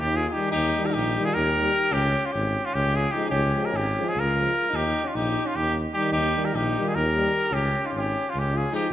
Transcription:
Already playing: D#2 D#4
0.00 G4
0.15 F4 G#4
0.27 F4 G#4
0.32 D#3 G3 D#4 G4
0.51 D#2 D#4 G4
0.76 D#3 G3
0.85 G4 A#4
0.91 A#1 D#4 G4
1.17 D#3 G3
1.25 F4 G#4
1.34 D#2 G4 A#4
1.58 D#3 G3
1.91 C#2 C#4 G4
2.24 C#4 F4
2.31 G#1 C#4 G4
2.65 C#4 F4
2.73 C#2 C#4 G4
2.95 F4 G#4
3.11 F3 G#3 D#4 G4
3.29 C#2 C#4 G4
3.55 F3 G#3
3.63 G4 A#4
3.71 G#1 C#4
3.76 G4
3.98 F3 G#3
4.05 F4 G#4
4.13 C#2 F4
4.19 A#4
4.39 F3 G#3
4.70 D#2 D#4
4.76 G4
5.04 C#4 F4
5.14 A#1 D#4 G4
5.45 C#4 F4
5.55 D#2 D#4 G4
5.94 D#3 G3 D#4 G4
6.11 D#2 D#4 G4
6.35 D#3 G3
6.45 G4 A#4
6.53 A#1 D#4 G4
6.77 D#3 G3
6.85 F4 G#4
6.95 D#2 G4 A#4
7.16 D#3 G3
7.51 C#2 C#4 G4
7.82 C#4 D#4 F4
7.90 G#1 C#4 F4 G4
7.96 C#4 G4
8.28 C#4 F4
8.34 C#2 C#4
8.39 G4
8.54 F4 G#4
8.71 F3 G#3 D#4 G4

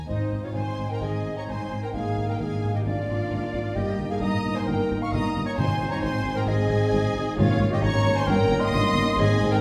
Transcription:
Already playing: D#4 D#5
0.08 G#1 G#2 C4 D#4 C5 D#5
0.19 G#2
0.25 C4
0.31 G#1 G#2
0.41 G#2 D#4 F4 C#5
0.45 C#5 F5
0.53 G#1 G#2 C5 G#5 C6
0.67 G#2
0.72 D#5
0.78 G#1 G#2
0.86 G#2 D#4 G5
0.91 A#4 G5 A#5
1.00 G#1 G#2 D#3 G#4 D#5 G#5
1.04 D#5
1.14 G#2 C4
1.25 G#1 G#2
1.33 D#4 A#5
1.38 C#5 A#5 C#6
1.47 G#1 G#2 C5 G#5 C6
1.60 G#2 D#5
1.71 G#1 G#2
1.79 D#4 A#4 G5
1.83 A#4 G5 A#5
1.93 G#1 G#2 A#3 G#4 F5 G#5
2.06 G#2 A#3
2.17 G#1 G#2
2.24 D4
2.29 G#2 A#4 G5 A#5
2.39 G#1 G#2 G#4 A#4 F5 G#5
2.51 G#2 D4
2.63 G#1 G#2
2.71 G#2 A#3 G5
2.75 G4 D#5
2.85 G#1 G#2 D4 F4 D5 F5
2.97 G#2 G#3
3.08 G#1 G#2
3.16 D4
3.30 G#1 G#2 A#4
3.41 G#2
3.46 D4
3.53 G#1 G#2
3.61 A#3
3.75 G1 G2 D#4 G4 D#5 G5
3.86 G2
3.91 A#3
3.99 G1 G2
4.07 G2 D#4 G#4 F5
4.11 G#4 F5 G#5
4.20 G1 G2 A#4 D#5 A#5 D#6
4.33 G2
4.37 D#4
4.45 G1 G2
4.52 G2 A#3 C5 G#5 C6
4.57 C5
4.66 G1 G2 A#4 G5 A#5
4.78 G2
4.83 G3
4.90 G1 G2
4.97 D#4
5.01 F5 C#6 F6
5.13 G1 G2 A#4 D#5 A#5 D#6
5.24 G2 D#4
5.35 G1 G2
5.43 A#3 C#5 A#5 C#6
5.56 G#1 G#2 C4 C5 G#5 C6
5.68 G#2
5.72 C4
5.79 G#1 G#2
5.87 G#2 D#4 A#5
5.91 C#5 A#5 C#6
6.01 G#1 G#2 C5 G#5 C6
6.13 G#2 G#4
6.24 G#1 G#2
6.31 D#4
6.35 G#2 A#4 G5 A#5
6.47 G#1 G#2 D#3 G#4 D#5 G#5
6.59 G#2 C4
6.69 G#1 G#2
6.76 D#4
6.91 G#1 G#2 C5
7.05 G#2
7.15 G#1 G#2
7.22 D#4
7.36 G#1 G#2 A#3 C#4 F4 C#5 F5
7.49 G#2 C#4
7.60 G#1 G#2
7.68 G#2 G#3 G4 D#5
7.72 G4 D#5 G5
7.82 G#1 G#2 A#3 C#4 C#5 A#5 C#6
7.94 G#2 A#4
8.05 G#1 G#2
8.13 G#2 C#4 C5 G#5
8.17 G#5 C6
8.26 G1 G2 A#3 C#4 A#4 G5 A#5
8.39 G2 C#4
8.49 G1 G2
8.58 D#4 D#5 C6
8.62 C6 D#6
8.72 G1 G2 C#5
8.84 G2
8.89 A#4
8.94 G1 G2
9.03 D#4
9.17 G#1 G#2 G#3 C4 G#4 D#5 G#5
9.30 G#2
9.34 C4
9.41 G#1 G#2
9.49 G#2 D#4 A#4 G5
9.54 A#5

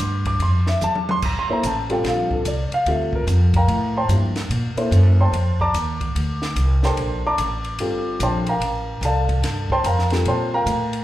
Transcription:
Already playing: G2
0.25 D6, kick, ride
0.39 F2 C6, ride
0.67 E5, snare
0.81 E2 A5, hi-hat pedal, mid tom
0.95 mid tom
1.09 C6, mid tom
1.22 G1 A#5, kick, crash
1.39 C6
1.49 A#3 E4 A4 C5, muted upright bass stroke
1.53 A#5
1.63 A1 A5, hi-hat pedal, ride
1.90 G3 C4 F4 A4 G5, ride
2.04 A#1, snare, ride
2.09 F5
2.31 A4, kick
2.45 C2 D5, hi-hat pedal, ride
2.71 F5, muted upright bass stroke, ride
2.86 D2 G3 C4 F4 A4, ride
2.90 E5
3.13 A#4, kick
3.27 F2, hi-hat pedal, ride
3.54 A#4 F5 G5 A#5, kick, ride
3.67 A2, ride
3.97 C5 G5 A5 C6
4.09 G2 F3 A#3 E4 G4, hi-hat pedal, ride
4.36 snare, ride
4.50 A#2, ride
4.76 A#3 E4 A4 C5, muted upright bass stroke, ride
4.91 F#2, hi-hat pedal, ride
5.20 C5 G5 A5 C6
5.32 F2, ride
5.60 D5 A5 A#5 D6, kick
5.74 D#2, hi-hat pedal, ride
6.01 kick, ride
6.15 D2, ride
6.42 snare
6.56 C2, hi-hat pedal, ride
6.83 D4 G4 A4 A#4 C5 G5 A5 C6, snare
6.97 A#1, ride
7.27 D5 A5 A#5 D6
7.38 A1, hi-hat pedal, ride
7.64 ride
7.79 G1 G3 C4 F4 A4, ride
8.20 A#1 C5 G5 A5 C6, hi-hat pedal, ride
8.46 A#4 F5 G5 A#5, ride
8.60 A1, ride
9.01 C2, hi-hat pedal, ride
9.05 A4 D5 F5 A5
9.29 kick, ride
9.42 G2, snare, ride
9.70 C5 G5 A5 C6, kick
9.84 F2 A#4 F5 G5 A#5, hi-hat pedal, ride
9.99 snare
10.10 G3 C4 F4 A4, snare, ride
10.25 A#2 C5 G5 A5 C6, ride
10.54 A#4 F5 G5 A#5
10.66 A2, hi-hat pedal, ride
10.93 ride

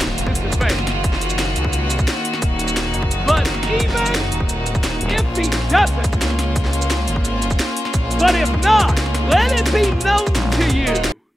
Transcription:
Already playing: D#1 D#3 A#3 F4 F#4, impact
0.01 snare, closed hi-hat, shaker
0.18 F#1, closed hi-hat, shaker
0.27 kick
0.35 closed hi-hat, shaker
0.52 kick, closed hi-hat, shaker
0.61 kick, shaker
0.70 snare, closed hi-hat, shaker
0.78 snare
0.87 snare, closed hi-hat
1.04 kick, closed hi-hat, shaker
1.13 snare
1.21 closed hi-hat, shaker
1.30 shaker
1.39 snare, closed hi-hat, shaker
1.56 C#2, closed hi-hat, shaker
1.65 kick
1.73 closed hi-hat, shaker
1.90 closed hi-hat, shaker
1.99 kick, shaker
2.08 snare, closed hi-hat, shaker
2.25 closed hi-hat
2.34 snare
2.42 D#1 D#4, kick, closed hi-hat, shaker
2.59 closed hi-hat, shaker
2.68 shaker
2.77 snare, closed hi-hat, shaker
2.94 F#1, closed hi-hat, shaker
3.03 kick
3.11 closed hi-hat, shaker
3.28 kick, closed hi-hat, shaker
3.37 kick, shaker
3.46 snare, closed hi-hat, shaker
3.54 snare
3.63 snare, closed hi-hat
3.80 kick, closed hi-hat, shaker
3.89 snare
3.97 closed hi-hat, shaker
4.06 shaker
4.15 snare, closed hi-hat, shaker
4.32 D#1, closed hi-hat, shaker
4.40 kick
4.49 closed hi-hat, shaker
4.66 closed hi-hat, shaker
4.75 kick, shaker
4.84 D#1, snare, closed hi-hat, shaker
5.01 D#1, closed hi-hat
5.09 snare
5.18 A#1 A#3 C#4 F4, kick, closed hi-hat, shaker
5.35 closed hi-hat, shaker
5.44 shaker
5.52 snare, closed hi-hat, shaker
5.70 C#2, closed hi-hat, shaker
5.78 kick
5.87 closed hi-hat, shaker
6.04 kick, closed hi-hat, shaker
6.13 kick, shaker
6.21 snare, closed hi-hat, shaker
6.30 snare
6.39 snare, closed hi-hat
6.56 kick, closed hi-hat, shaker
6.65 snare
6.73 closed hi-hat, shaker
6.82 shaker
6.90 snare, closed hi-hat, shaker
7.08 G#1, closed hi-hat, shaker
7.16 kick
7.25 closed hi-hat, shaker
7.42 closed hi-hat, shaker
7.51 kick, shaker
7.59 snare, closed hi-hat, shaker
7.77 closed hi-hat
7.85 snare
7.94 A#1, kick, closed hi-hat, shaker
8.11 closed hi-hat, shaker
8.20 shaker
8.28 snare, closed hi-hat, shaker
8.46 C#2, closed hi-hat, shaker
8.54 kick
8.63 closed hi-hat, shaker
8.80 kick, closed hi-hat, shaker
8.89 kick, shaker
8.97 snare, closed hi-hat, shaker
9.06 snare
9.15 snare, closed hi-hat
9.32 kick, closed hi-hat, shaker
9.40 snare
9.49 closed hi-hat, shaker
9.58 shaker
9.66 snare, closed hi-hat, shaker
9.84 B1, snare, closed hi-hat, shaker
9.92 kick
10.01 closed hi-hat, shaker
10.18 closed hi-hat, shaker
10.27 kick, shaker
10.35 A#1, snare, closed hi-hat, high tom, shaker
10.44 high tom
10.52 snare, closed hi-hat, shaker
10.61 snare
10.70 D#1 D#3 A#3 F4 F#4, kick, closed hi-hat, shaker
10.87 D#4 A#4 D#5, closed hi-hat, shaker
10.96 shaker
11.04 snare, closed hi-hat, shaker

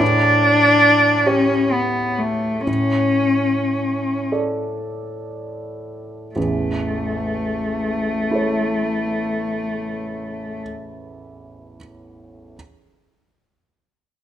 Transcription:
0.00 A2 D4
1.26 C#4 G4 C#5
1.72 B3
2.18 A3
2.67 A2 C#4
4.32 A4 D5
6.35 A1 E2 A3
8.31 E4 A4
8.35 C#5

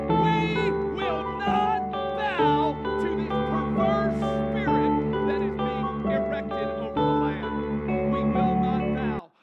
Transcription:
Already playing: D2
0.09 E3 A4
0.55 G4 B4
1.02 G4 B4
1.25 B5
1.47 G3 F#5
1.93 G4 C#5
2.39 D2 D3 A4
2.85 G4 B4
3.30 G4 B4
3.54 C#6
3.76 G3 E5
4.22 G4 C#5
4.67 D3 A4
5.13 G4 B4
5.59 G4 B4
5.83 C#6
6.04 G3 E5
6.51 G4 C#5
6.96 D2 D3 A4 B4
7.43 A4 B4
7.88 F#4 C#5
8.12 C#6
8.34 F#3 F#5
8.80 F#4 D5

